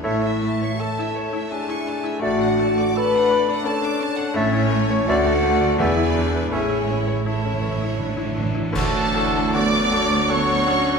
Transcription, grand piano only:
X:1
M:3/4
L:1/16
Q:1/4=82
K:A
V:1 name="Grand piano"
A,, E A, c A E c E D E D E | A,, D A, d A D d D C D C D | A,, E A, c D,, F A, d E,, E D B | A,, E C c E C c E D E D E |
[K:D] D,,2 [DFA]2 [DFA]2 [DFA]2 [DFA]2 [DFA]2 |]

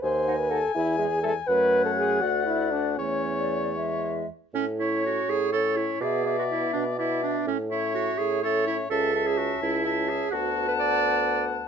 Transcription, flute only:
X:1
M:6/8
L:1/16
Q:3/8=83
K:A
V:1 name="Flute"
z2 f2 f2 z2 e2 e2 | c6 d6 | c3 d3 e4 z2 | z2 c6 c4 |
e2 e6 e4 | z2 e6 e4 | a2 a6 a4 | a12 |]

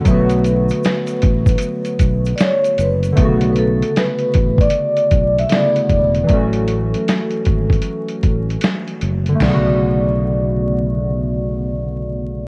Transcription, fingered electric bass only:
X:1
M:4/4
L:1/8
Q:"Swing 16ths" 1/4=77
K:Bm
V:1 name="Fingered electric bass" clef=bass
B,,,2 z A,,, z B,,, z F,,, | B,,,2 z A,,, z B,,, z E,,, | A,,,2 z ^G,,, z A,,, z F,,, | B,,,8 |]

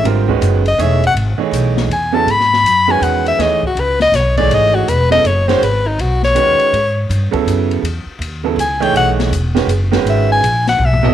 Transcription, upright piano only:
X:1
M:3/4
L:1/8
Q:"Swing" 1/4=162
K:E
V:1 name="Upright piano"
[=D,=G,^B,^E^A] [^D,^G,CF=B]2 z [=E,=A,DGc] z | z [E,A,DGc]3 z [C,F,B,EA] | z3 [D,G,CFB]3 | [E,A,DGc] z4 [E,A,DGc]- |
[E,A,DGc]2 z [C,F,B,EA] z [D,G,CFc] | z4 [D,G,CFB]2 | z3 [C,F,B,EA]3 | z3 [C,F,B,EA] z [E,A,DGc]- |
[E,A,DGc]2 z [D,G,CFB] z [D,G,CFB]- | [D,G,CFB]2 z3 [F,B,EAd] |]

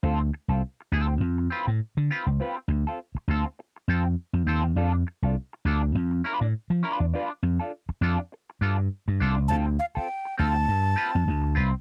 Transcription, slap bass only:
X:1
M:4/4
L:1/16
Q:"Swing 16ths" 1/4=101
K:Ddor
V:1 name="Slap bass" clef=bass
D,,2 z C,, z2 D,,2 F,,2 z A,, z D, z ^C,, | z2 D,, z3 D,, z3 F,,2 z F,, _E,, =E,, | F,,2 z C,, z2 D,,2 F,,2 z A,, z F, z E,, | z2 F,, z3 F,, z3 G,,2 z G,, C,, ^C,, |
D,,2 z4 D,,2 G,,2 z F,, D,,2 C,, z |]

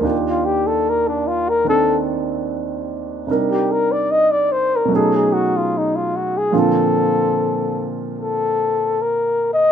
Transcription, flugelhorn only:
X:1
M:4/4
L:1/16
Q:"Swing" 1/4=74
K:Bb
V:1 name="Flugelhorn"
z F G A B D F B A2 z6 | z G B d e d c B A ^G ^F =F ^D F ^F G | A6 z2 A4 B2 e2 |]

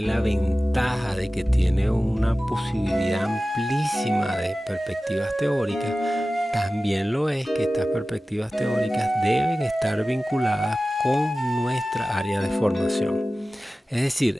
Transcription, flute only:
X:1
M:4/4
L:1/8
Q:"Swing 16ths" 1/4=85
K:G#m
V:1 name="Flute"
z8 | e g2 f e d c2 | ^e4 z4 | d f2 e d f g2 |
=a4 z4 |]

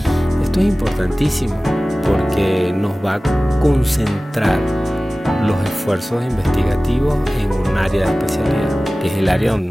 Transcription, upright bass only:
X:1
M:4/4
L:1/16
Q:"Swing 16ths" 1/4=75
K:Emix
V:1 name="Upright bass" clef=bass
E,,,6 E,,,2 D,,2 C,,2 z4 | B,,,4 z2 A,,,4 F,,,2 z3 ^E,,, | E,,,6 E,,,2 D,,2 C,,2 z2 =C,,2 |]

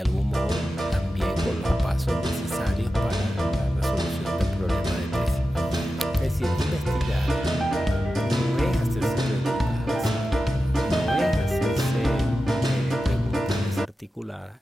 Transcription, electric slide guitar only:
X:1
M:4/4
L:1/8
Q:"Swing" 1/4=138
K:Cmix
V:1 name="Electric slide guitar"
z8 | z8 | z8 | z8 |
z2 (3_e g e (3B G B =E2- | E2 z6 | z2 (3_e g e (3B G B C2- | C2 z6 |]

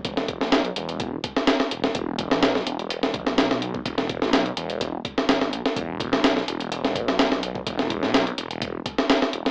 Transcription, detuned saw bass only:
X:1
M:4/4
L:1/16
Q:1/4=126
K:Em
V:1 name="Detuned saw bass" clef=bass
E,,,3 B,,,2 z E,,,3 z4 z E,,, z | E,,,3 B,,,2 z E,,,4 B,,,4- B,,, z | E,,,3 B,,,2 z E,,,3 z2 G,,, G,,,2 B,,, z | E,,,3 B,,,2 z E,,,4 B,,,4- B,,, z |
E,,,3 B,,,2 z E,,,3 z4 z E,,, z |]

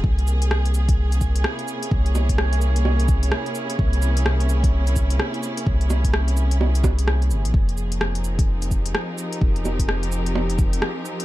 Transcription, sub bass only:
X:1
M:4/4
L:1/16
Q:"Swing 16ths" 1/4=128
K:Fm
V:1 name="Sub bass" clef=bass
C,,12 z4 | C,,12 z4 | C,,12 z4 | C,,12- C,,2 G,,, B,,, |
F,,,12 z4 | F,,,12 z4 |]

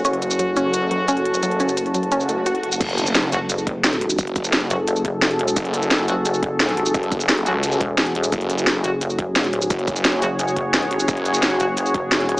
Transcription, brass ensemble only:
X:1
M:4/4
L:1/8
Q:1/4=174
K:F#m
V:1 name="Brass ensemble"
[F,CF]8- | [F,CF]8 | z3 [F,CF] z4 | z3 [F,CF] z4 |
z3 [F,CF] z4 | z3 [F,CF] z4 | z3 [F,CF] z4 | z3 [F,CF] z4 |
z3 [F,CF] z4 |]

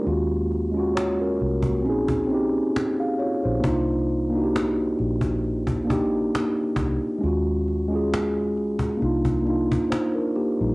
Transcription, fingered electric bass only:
X:1
M:4/4
L:1/16
Q:"Swing 16ths" 1/4=67
K:Eb
V:1 name="Fingered electric bass" clef=bass
E,,6 C,,2 B,,,4 z3 B,,, | C,,6 B,,,6 z2 C,, z | E,,6 _D,,2 C,,4 z3 B,,, |]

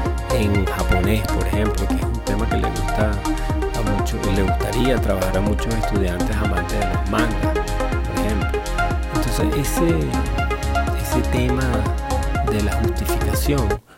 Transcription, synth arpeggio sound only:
X:1
M:4/4
L:1/16
Q:1/4=122
K:Fm
V:1 name="Synth arpeggio sound"
F z C z f A z f F z E z E A z C | F z C z f G z f F z E z E G z C | F z C z f G z f F z d z C G z f | F z C z f A z f F z E z E A z C |
F z C z f A z f F z E z E A z C | F z C z f A z f F z E z E A z C | F z C z f A z f F z F A c F z A |]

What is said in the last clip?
en japonés, por ejemplo, que es un tema que le gusta a muchos, le gustaría trabajar a muchos estudiantes amantes de los mangas, por ejemplo. Entonces, ese, ese tema de la justificación